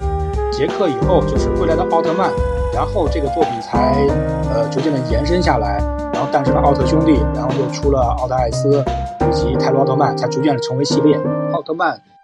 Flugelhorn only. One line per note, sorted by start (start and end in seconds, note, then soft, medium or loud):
0.00 0.35 G4 medium
0.36 0.71 G#4 medium
0.70 1.06 G4 loud
1.04 1.37 C5 loud
1.39 3.38 B4 loud
4.10 4.41 D#4 loud
4.44 4.80 D4 loud
4.78 5.14 D#4 medium
5.12 8.86 D4 loud
9.50 9.59 F#4 medium
9.57 10.24 G4 medium
10.25 10.87 A#4 medium
10.86 10.94 B4 medium
10.93 11.28 C5 loud
11.26 11.57 D5 loud